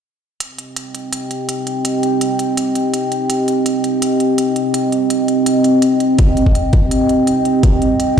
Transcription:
0.40 C4, closed hi-hat
0.45 G4
0.52 D#5
0.58 closed hi-hat
0.68 G5
0.76 closed hi-hat
0.95 closed hi-hat
1.13 closed hi-hat
1.31 closed hi-hat
1.49 closed hi-hat
1.67 closed hi-hat
1.85 closed hi-hat
2.03 closed hi-hat
2.21 closed hi-hat
2.39 closed hi-hat
2.57 closed hi-hat
2.75 closed hi-hat
2.94 closed hi-hat
3.12 closed hi-hat
3.30 closed hi-hat
3.48 closed hi-hat
3.66 closed hi-hat
3.84 closed hi-hat
4.02 closed hi-hat
4.20 closed hi-hat
4.38 closed hi-hat
4.56 closed hi-hat
4.74 closed hi-hat
4.92 closed hi-hat
5.10 closed hi-hat
5.28 closed hi-hat
5.46 closed hi-hat
5.64 closed hi-hat
5.82 closed hi-hat
6.00 closed hi-hat
6.19 kick, closed hi-hat
6.37 closed hi-hat
6.46 kick
6.55 closed hi-hat
6.73 kick, closed hi-hat
6.91 closed hi-hat
7.09 closed hi-hat
7.27 closed hi-hat
7.45 closed hi-hat
7.63 kick, closed hi-hat
7.82 closed hi-hat
8.00 closed hi-hat

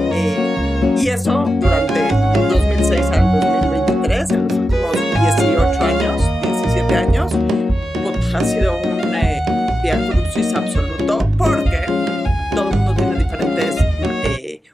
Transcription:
Already playing: C#2 B3 D#5
0.09 F#2 A#3 C#5
0.36 F#3 A#3 C#4 F#4
0.57 C#2
0.81 F#3 A#3 C#4 F#4
1.02 F#2
1.25 F#3 A#3 C#4 F#4
1.45 F#3 A#3 C#4 F#4
1.62 C#2 C#4 F5, davul low
1.88 F3 G#3 C#4 F4 G#5, davul high
2.00 davul high
2.08 G#1 C#4 F#5, davul high
2.23 davul high
2.33 F3 G#3 C#4 F4 F5, davul high
2.45 davul high
2.52 G#3 D#5, davul low
2.56 C#2
2.77 F3 G#3 C#4 F4, davul high
2.88 davul high
2.95 F3 G#3 C#4 F4 F5, davul high
3.14 F#5, davul low
3.18 F#2 C#4
3.41 F#3 A#3 C#4 F#4, davul high
3.53 davul high
3.61 C#2, davul high
3.75 davul high
3.87 F#3 A#3 C#4 F#4, davul high
4.07 F#2, davul low
4.29 F#3 A#3 C#4 F#4, davul high
4.40 davul high
4.49 F#3 A#3 C#4 F#4, davul high
4.68 C#2 G#3 B4, davul low
4.93 F3 G#3 A#3 C#4 F4 C#5, davul high
5.03 davul high
5.12 G#1 F4 G#5, davul high
5.26 davul high
5.37 F3 G#3 C#4 F4 F5, davul high
5.41 C#4
5.49 davul high
5.58 C#2 C#4 F#5, davul low
5.80 F3 G#3 C#4 F4 F5, davul high
5.91 davul high
5.99 F3 G#3 B3 C#4 F4 D#5, davul high
6.19 D#2 A#3 D#5, davul low
6.43 F#3 A#3 D#4 F#4, davul high
6.54 davul high
6.64 A#1, davul high
6.76 davul high
6.89 F#3 A#3 D#4 F#4, davul high
6.99 davul high
7.08 D#2, davul low
7.20 davul high
7.31 F#3 A#3 D#4 F#4, davul high
7.41 davul high
7.49 F#3 A#3 D#4 F#4, davul high
7.60 davul high
7.69 D#2 C#5, davul low
7.83 davul high
7.95 F#3 A#3 D#4 F#4, davul high
8.05 davul high
8.14 A#1, davul high
8.27 davul high
8.39 F#3 A#3 D#4 F#4 D#5, davul high
8.51 davul high
8.61 D#2, davul low
8.73 davul high
8.83 F#3 A#3 D#4 F#4, davul high
8.99 F#3 F5, davul high
9.03 A#3 D#4 F#4
9.14 G#5, davul high
9.20 D#2 F#5, davul low
9.47 F#3 A#3 D#4 F#4, davul high
9.59 davul high
9.68 A#1, davul high
9.80 davul high
9.90 F#3 A#3 D#4 F5, davul high
9.95 F#4
10.04 davul high
10.11 D#2 D#5, davul low
10.25 davul high
10.36 F#3 A#3 D#4 F#4, davul high
10.55 F#3 A#3 D#4 F#4, davul high
10.66 davul high
10.75 C#2 C#5, davul low
10.88 davul high
10.98 F3 G#3 C#4 F4, davul high
11.10 davul high
11.20 G#1, davul high
11.33 davul high
11.43 F3 G#3 C#4 F4 D#5, davul high
11.56 davul high
11.65 C#2 F5, davul low
11.77 davul high
11.87 F3 G#3 C#4 F4, davul high
12.06 F3 G#3 C#4 F4, davul high
12.18 davul high
12.25 C#2 G#5, davul low
12.39 davul high
12.51 F3 G#3 C#4 F4, davul high
12.63 davul high
12.71 G#1 F#5, davul high
12.86 G#5, davul high
12.96 F3 G#3 C#4 F4 F#5, davul high
13.08 davul high
13.15 C#2 F5, davul low
13.23 F#5
13.30 F5, davul high
13.38 F3 G#3 C#4 F4 F#5, davul high
13.46 F5
13.53 davul high
13.58 F3 G#3 C#4 F4, davul high
13.72 davul high
13.77 D#2 D#5, davul low
13.93 davul high
14.01 F#3 A#3 D#4 F#4 C#5, davul high
14.23 A#1, davul high

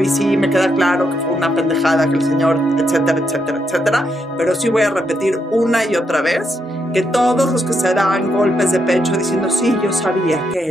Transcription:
Already playing: C#3 C#4 E4 B4 D#5
1.40 G#4
1.90 B4
2.93 G#4
3.92 E3
4.45 B3
5.21 F#4
5.55 G#4
8.04 E4
9.52 G#4
10.05 B4

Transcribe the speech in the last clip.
y sí me queda claro que fue una pendejada que el señor, etcétera, etcétera, etcétera, pero sí voy a repetir una y otra vez que todos los que se dan golpes de pecho diciendo, sí, yo sabía que